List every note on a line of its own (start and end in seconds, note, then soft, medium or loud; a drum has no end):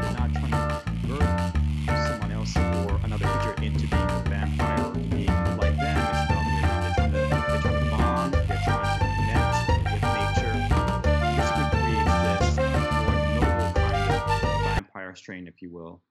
0.00 0.11 A#1 medium
0.00 short guiro medium
0.07 low timbale medium
0.18 0.73 D2 medium
0.18 bombo low medium
0.18 high timbale medium
0.18 long guiro medium
0.36 bombo rim medium
0.52 0.76 D4 medium
0.52 0.76 F4 medium
0.52 0.76 A4 medium
0.52 bombo rim medium
0.52 high conga medium
0.52 high timbale medium
0.52 short guiro medium
0.70 high timbale medium
0.70 short guiro medium
0.86 1.14 A1 medium
0.86 high timbale medium
0.86 long guiro medium
1.04 high conga medium
1.20 1.47 F2 medium
1.20 1.45 D4 medium
1.20 1.45 F4 medium
1.20 1.45 A4 medium
1.20 bombo low medium
1.20 bombo rim medium
1.20 high conga medium
1.20 high timbale medium
1.20 short guiro medium
1.38 high timbale medium
1.38 short guiro medium
1.54 2.09 D2 medium
1.54 bombo low medium
1.54 high timbale medium
1.54 long guiro medium
1.88 2.12 D4 medium
1.88 2.13 F4 medium
1.88 2.13 A4 medium
1.88 bombo rim medium
1.88 high conga medium
1.88 high timbale medium
1.88 short guiro medium
2.05 high timbale medium
2.05 short guiro medium
2.22 2.49 A1 medium
2.22 high timbale medium
2.22 long guiro medium
2.56 2.83 F2 medium
2.56 2.80 D4 medium
2.56 2.80 F4 medium
2.56 2.81 A4 medium
2.56 bombo low medium
2.56 bombo rim medium
2.56 high conga medium
2.56 high timbale medium
2.56 low timbale medium
2.56 short guiro medium
2.73 high timbale medium
2.73 short guiro medium
2.89 3.44 G1 medium
2.89 bombo low medium
2.89 high timbale medium
2.89 long guiro medium
3.23 3.49 D4 medium
3.23 3.49 G4 medium
3.23 3.49 A#4 medium
3.23 bombo rim medium
3.23 high conga medium
3.23 high timbale medium
3.23 short guiro medium
3.40 high timbale medium
3.40 short guiro medium
3.57 3.85 D2 loud
3.57 high timbale medium
3.57 long guiro medium
3.75 high conga medium
3.92 4.19 A#1 medium
3.92 4.16 D4 medium
3.92 4.16 G4 medium
3.92 4.16 A#4 medium
3.92 bombo low medium
3.92 bombo rim medium
3.92 high conga medium
3.92 high timbale medium
3.92 low timbale medium
3.92 short guiro medium
4.09 high timbale medium
4.09 short guiro medium
4.26 4.80 D2 medium
4.26 bombo low medium
4.26 high timbale medium
4.26 long guiro medium
4.43 bombo rim medium
4.59 4.84 D4 medium
4.59 4.84 F4 medium
4.59 4.85 A4 medium
4.59 bombo rim medium
4.59 high conga medium
4.59 high timbale medium
4.59 short guiro medium
4.77 high conga medium
4.77 high timbale medium
4.77 short guiro medium
4.94 5.21 A1 medium
4.94 high timbale medium
4.94 long guiro medium
5.11 low conga medium
5.11 high timbale medium
5.27 5.55 F2 medium
5.27 5.52 D4 medium
5.27 5.52 F4 medium
5.27 5.52 A4 medium
5.27 bombo low medium
5.27 bombo rim medium
5.27 low conga loud
5.27 low timbale medium
5.27 short guiro medium
5.45 low conga medium
5.45 low timbale medium
5.45 short guiro medium
5.61 6.03 D2 loud
5.61 5.69 D5 medium
5.61 bombo low medium
5.61 cowbell loud
5.61 long guiro medium
5.79 5.95 F5 loud
5.95 6.20 D4 medium
5.95 6.20 F4 medium
5.95 6.20 A4 medium
5.95 6.10 G5 medium
5.95 bombo rim medium
5.95 high conga medium
5.95 short guiro medium
6.12 6.26 D2 medium
6.12 6.30 G5 loud
6.12 short guiro medium
6.29 6.64 D2 medium
6.29 6.61 A5 medium
6.29 cowbell medium
6.29 low conga medium
6.29 long guiro medium
6.46 high conga medium
6.63 6.91 F2 medium
6.63 6.87 D4 medium
6.63 6.88 F4 medium
6.63 6.87 A4 medium
6.63 6.79 G5 medium
6.63 bombo low medium
6.63 bombo rim medium
6.63 high conga medium
6.63 low timbale medium
6.63 short guiro medium
6.81 6.97 G5 medium
6.81 short guiro medium
6.97 7.38 D2 loud
6.97 7.05 F5 loud
6.97 bombo low medium
6.97 cowbell loud
6.97 low conga medium
6.97 long guiro medium
7.14 7.32 C5 medium
7.30 7.56 D4 medium
7.30 7.56 F4 medium
7.30 7.56 A4 medium
7.30 7.95 D5 medium
7.30 bombo rim medium
7.30 high conga medium
7.30 short guiro medium
7.48 7.62 D2 medium
7.48 short guiro medium
7.65 7.99 D2 loud
7.65 cowbell medium
7.65 low conga medium
7.65 long guiro medium
7.82 high conga medium
7.98 8.27 F2 medium
7.98 8.24 D4 loud
7.98 8.24 F4 medium
7.98 8.24 G4 medium
7.98 bombo low medium
7.98 bombo rim medium
7.98 high conga medium
7.98 low timbale medium
7.98 short guiro medium
8.16 short guiro medium
8.32 8.74 G1 loud
8.32 8.40 D5 medium
8.32 bombo low medium
8.32 cowbell loud
8.32 long guiro medium
8.50 8.66 F5 medium
8.50 bombo rim medium
8.67 8.91 D4 medium
8.67 8.92 G4 medium
8.67 8.92 A#4 medium
8.67 8.75 G5 loud
8.67 bombo rim medium
8.67 high conga medium
8.67 short guiro medium
8.83 8.97 G1 medium
8.83 9.01 G5 loud
8.83 short guiro medium
9.00 9.35 G1 loud
9.00 9.36 A5 medium
9.00 cowbell medium
9.00 low conga medium
9.00 long guiro medium
9.18 high conga medium
9.34 9.62 A#1 medium
9.34 9.59 D4 medium
9.34 9.60 G4 medium
9.34 9.60 A#4 medium
9.34 9.51 G5 medium
9.34 bombo low medium
9.34 bombo rim medium
9.34 high conga medium
9.34 low timbale medium
9.34 short guiro medium
9.52 9.68 A5 loud
9.52 short guiro medium
9.68 10.10 G1 loud
9.68 9.76 A#5 loud
9.68 bombo low medium
9.68 cowbell loud
9.68 low conga medium
9.68 long guiro medium
9.86 9.94 G5 medium
9.86 bombo rim medium
10.03 10.27 D4 medium
10.03 10.27 G4 medium
10.03 10.27 A#4 medium
10.03 10.67 G5 medium
10.03 bombo rim medium
10.03 high conga medium
10.03 short guiro medium
10.19 10.33 G1 medium
10.19 short guiro medium
10.37 10.71 G1 medium
10.37 cowbell medium
10.37 low conga medium
10.37 long guiro medium
10.54 high timbale medium
10.71 10.98 A#1 medium
10.71 10.95 D4 medium
10.71 10.95 G4 medium
10.71 10.95 A#4 loud
10.71 bombo low medium
10.71 bombo rim medium
10.71 high conga medium
10.71 short guiro medium
10.77 low timbale medium
10.87 low timbale medium
10.87 short guiro medium
11.04 11.45 D2 loud
11.04 11.20 D4 medium
11.04 11.22 D5 medium
11.04 bombo low medium
11.04 cowbell loud
11.04 long guiro medium
11.21 11.37 F4 medium
11.21 11.39 F5 medium
11.37 11.62 D4 medium
11.37 11.63 F4 medium
11.37 11.63 A4 medium
11.37 11.70 D5 medium
11.37 11.74 G5 medium
11.37 bombo rim medium
11.37 high conga medium
11.37 short guiro medium
11.55 11.69 D2 medium
11.55 short guiro medium
11.72 12.06 D2 medium
11.72 12.05 A4 medium
11.72 12.08 A5 medium
11.72 cowbell medium
11.72 low conga medium
11.72 long guiro medium
11.89 high conga medium
12.06 12.34 F2 medium
12.06 12.30 D4 medium
12.06 12.31 F4 medium
12.06 12.31 A4 medium
12.06 12.38 D5 medium
12.06 12.39 G5 medium
12.06 bombo low medium
12.06 bombo rim medium
12.06 high conga medium
12.06 short guiro medium
12.23 short guiro medium
12.40 12.81 D2 loud
12.40 12.48 F4 medium
12.40 12.49 F5 loud
12.40 bombo low medium
12.40 cowbell loud
12.40 low conga medium
12.40 long guiro medium
12.58 12.74 C4 medium
12.58 12.75 C5 medium
12.58 bombo rim medium
12.74 13.38 D4 medium
12.74 12.98 D4 medium
12.74 12.99 F4 medium
12.74 12.98 A4 medium
12.74 13.39 D5 medium
12.74 bombo rim medium
12.74 high conga medium
12.74 short guiro medium
12.91 13.05 D2 medium
12.91 short guiro medium
13.08 13.42 D2 loud
13.08 cowbell medium
13.08 low conga medium
13.08 long guiro medium
13.42 13.69 F2 medium
13.42 13.66 D4 medium
13.42 13.66 F4 medium
13.42 13.66 A4 medium
13.42 bombo low medium
13.42 bombo rim medium
13.42 high conga medium
13.42 low conga medium
13.42 low timbale medium
13.42 short guiro medium
13.59 short guiro medium
13.75 14.17 G1 loud
13.75 13.91 G4 medium
13.75 13.92 D5 medium
13.75 bombo low medium
13.75 cowbell loud
13.75 long guiro medium
13.92 14.09 G4 medium
13.92 14.09 F5 loud
14.09 14.34 D4 medium
14.09 14.34 G4 medium
14.09 14.17 A#4 medium
14.09 14.34 A#4 medium
14.09 14.18 G5 medium
14.09 bombo rim medium
14.09 high conga medium
14.09 short guiro medium
14.26 14.40 G1 medium
14.26 14.42 A#4 medium
14.26 14.44 A5 loud
14.26 short guiro medium
14.42 14.77 G1 medium
14.42 14.58 D5 medium
14.42 14.62 A#5 loud
14.42 cowbell medium
14.42 low conga medium
14.42 long guiro medium
14.59 14.76 A#4 medium
14.59 14.77 A5 medium